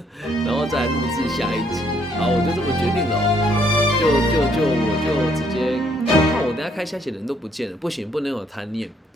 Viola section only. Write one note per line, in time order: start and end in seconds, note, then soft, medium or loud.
0.24 0.32 A#3 soft
0.24 0.32 G4 soft
0.48 0.56 A#3 soft
0.48 0.56 G4 soft
0.72 0.81 A#3 soft
0.72 0.80 G4 soft
0.96 1.04 A#3 soft
0.96 1.04 G4 soft
1.20 1.28 A#3 soft
1.20 1.29 G4 soft
1.44 1.52 A#3 soft
1.44 1.52 G4 soft
1.67 1.75 G#3 soft
1.67 1.76 F4 soft
1.91 1.99 G#3 soft
1.91 1.99 F4 soft
2.14 2.22 G#3 soft
2.14 2.22 F4 medium
2.37 2.46 G#3 soft
2.37 2.45 F4 soft
2.60 2.68 G#3 soft
2.60 2.68 F4 soft
2.84 2.92 G#3 medium
2.84 2.92 F4 soft
3.07 4.00 G#3 medium
3.07 4.00 F4 medium
4.04 4.53 G#3 medium
4.04 4.54 D4 medium
4.54 5.88 G3 medium
4.54 5.85 D#4 medium
6.10 6.38 G3 medium
6.10 6.38 D#4 medium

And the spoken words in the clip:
然后再录制下一集。好，我就这么决定了哦。就就就我就直接，我怕我等下开下起人都不见了，不行，不能有贪念。